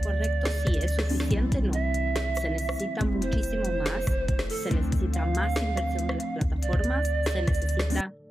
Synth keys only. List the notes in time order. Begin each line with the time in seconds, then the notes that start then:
Already playing: F3 A3 C4 D4
1.09 F3 A3 C4 D4
1.28 E3 G3 C4 E4
2.99 F3 A3 C4 E4
4.70 F3 A3 C4 D4
7.90 F3 A3 C4 D4